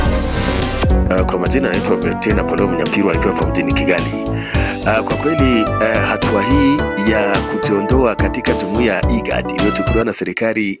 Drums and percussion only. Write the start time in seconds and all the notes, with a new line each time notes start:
0.06 kick, closed hi-hat
0.34 closed hi-hat
0.62 snare, closed hi-hat
0.90 closed hi-hat
1.18 kick, closed hi-hat
1.46 kick, closed hi-hat
1.74 snare, closed hi-hat
2.02 closed hi-hat
2.30 kick, closed hi-hat
2.58 closed hi-hat
2.86 snare, closed hi-hat
3.14 kick, closed hi-hat
3.42 kick, closed hi-hat
3.70 kick, closed hi-hat
3.98 snare, closed hi-hat
4.26 closed hi-hat
4.54 kick, closed hi-hat, crash
4.82 closed hi-hat
5.10 snare, clap, closed hi-hat
5.38 kick, closed hi-hat
5.66 closed hi-hat
5.94 closed hi-hat
6.22 snare, clap, closed hi-hat
6.50 kick, open hi-hat
6.79 closed hi-hat
7.07 closed hi-hat
7.35 snare, clap, closed hi-hat
7.63 closed hi-hat
7.91 kick, closed hi-hat
8.19 kick, closed hi-hat
8.47 snare, clap, closed hi-hat
8.75 open hi-hat
9.03 kick, closed hi-hat
9.31 closed hi-hat
9.59 snare, clap, closed hi-hat
9.87 kick, closed hi-hat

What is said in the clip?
Uh, kwa majina naitwa Bertin Apollo Mnyapirwa nikiwa hapa mjini Kigali. Uh, kwa kweli uh, hatua hii ya kujiondoa katika jumuiya ya IGAD iliyochukuliwa na serikali